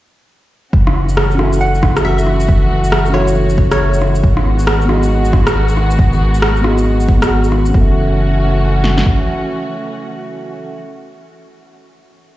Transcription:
0.73 F#1 E3 A3 C#4 F#4, kick
0.87 cross-stick
1.09 shaker
1.17 cross-stick
1.31 C#4, shaker
1.37 F#4 A4, cross-stick
1.43 E5
1.53 shaker
1.61 F#5
1.75 shaker
1.83 kick, cross-stick
1.92 C#4 F#4
1.97 A4 E5, cross-stick, shaker
2.05 E5
2.18 E5, shaker
2.27 cross-stick
2.40 shaker
2.49 kick
2.84 shaker
2.92 cross-stick
3.06 C#4, shaker
3.12 F#4 A4 C#5, cross-stick
3.18 E5
3.28 shaker
3.50 shaker
3.58 kick
3.71 C#5, cross-stick, shaker
3.94 shaker
4.02 cross-stick
4.15 shaker
4.23 G#1 D#3 G#3 B3 F#4, kick
4.37 cross-stick
4.59 shaker
4.67 cross-stick
4.81 B3, shaker
4.88 F#4 G#4, cross-stick
4.93 D#5
5.03 shaker
5.25 shaker
5.33 kick, cross-stick
5.47 cross-stick, shaker
5.69 shaker
5.77 cross-stick
5.91 shaker
5.99 kick
6.13 shaker
6.35 shaker
6.42 cross-stick
6.56 shaker
6.61 B3 F#4, cross-stick
6.66 G#4 D#5
6.78 shaker
7.00 shaker
7.08 kick
7.19 B3 F#4, cross-stick, shaker
7.24 G#4 F#5
7.44 shaker
7.52 cross-stick
7.66 C#4, shaker
7.73 F#1 E3 A3 C#4 F#4 A4, kick
7.81 E5
8.84 snare
8.98 snare
9.06 kick

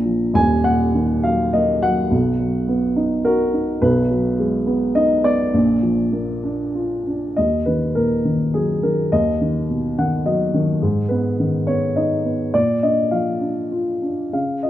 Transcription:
Already playing: A#1 A#2 A#5
0.05 F3
0.34 D#1 D#2 G#5
0.64 A#2 F#5
0.94 D#3
1.24 F#3 F5
1.53 A#3 D#5
1.82 F#3 F#5
2.11 B1 B2
2.40 F#3
2.68 B3
2.96 D#4
3.25 F#4 A#4
3.53 D#4
3.82 B1 B2 B4
4.11 F#3
4.39 G#3
4.67 B3
4.95 D#4 D#5
5.24 B3 D5
5.54 A#1 A#2
5.83 F3
6.12 A#3
6.44 D4
6.75 F4
7.07 D4
7.36 D#2 D#5
7.66 D#3 B4
7.95 A#2 A#4
8.25 D#3
8.54 F#3 G#4
8.83 D#3 A#4
9.12 D#2 D#5
9.41 D#3
9.70 B2
9.99 D#3 F#5
10.26 F#3 D#5
10.54 D#3
10.82 G#2
11.09 B3 B4
11.40 D#3
11.67 B3 C#5
11.96 D#4 D#5
12.25 B3
12.54 A#2 D5
12.83 D4 D#5
13.11 F3 F5
13.41 D4
13.72 F4
14.02 D4
14.33 C#3 F5
14.63 F4 D#5

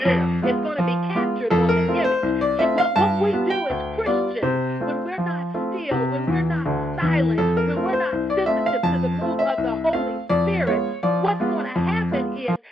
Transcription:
Already playing: D5
0.05 F2
0.42 G#3 B3 F4
0.78 F3
1.15 G#3 B3 F4
1.50 F2 A4
1.69 A#4
1.88 A3 C4 F4
2.04 C5
2.23 C2
2.41 D5
2.59 A3 C4 F4 E5
2.78 F5
2.96 G2 A5
3.32 G3 B3 F4
3.50 G5
3.70 D2
4.06 G3 B3 F4 D5
4.43 C3 C5
4.80 A3 C4 F4
5.18 F3
5.54 A3 C4 F4
5.91 C3
6.27 E2 E3
6.66 D2 D3
7.02 E2 E3
7.38 F2 A4
7.57 A#4
7.76 A3 C4 F4
7.93 C5
8.12 C2
8.30 D5
8.46 A3 C4 F4 E5
8.66 F5
8.83 F2 A5
9.21 A3 C4 F4
9.39 E5
9.58 C2
9.93 A3 C4 F4 F5
10.29 F2 D5
10.67 G#3 B3 F4 C#5
11.03 F3 D5
11.40 G#3 B3 F4
11.76 F2
12.11 G#3 B3 F4
12.48 F3

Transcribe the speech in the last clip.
Yeah. It's going to be captured on the image. And what, what we do as Christians, when we're not still, when we're not silent, when we're not sensitive to the move of the Holy Spirit, what's going to happen is